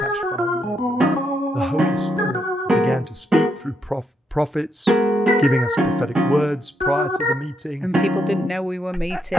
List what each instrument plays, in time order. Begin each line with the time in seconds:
0.00 tonewheel organ G#4
0.23 tonewheel organ F#4
0.39 tonewheel organ F4
0.63 tonewheel organ G#3
0.78 tonewheel organ B3
1.00 hollow-body jazz guitar D#3 F#3 C#4 F4, tonewheel organ D#4
1.16 tonewheel organ C#4
1.79 hollow-body jazz guitar D#3 F#3 C#4 F4
2.19 tonewheel organ G#4
2.35 tonewheel organ F#4
2.70 hollow-body jazz guitar G#3 B3 F#4 A#4
3.32 hollow-body jazz guitar G#3 B3 F#4 A#4
4.87 hollow-body jazz guitar G#3 B3 F#4 A#4
5.26 hollow-body jazz guitar G#3 B3 F#4 A#4, tonewheel organ B4
5.43 tonewheel organ A#4
5.77 hollow-body jazz guitar D#3 F#3 C#4 F4
6.15 hollow-body jazz guitar D#3 F#3 C#4 F4
6.80 tonewheel organ F#4
7.20 tonewheel organ A#4
7.94 hollow-body jazz guitar D#3 F#3 C#4 F4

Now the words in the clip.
Catch Fire World and the Holy Spirit began mm-hmm. to speak through prof- prophets, giving us prophetic words prior to the meeting. And people didn't know we were meeting.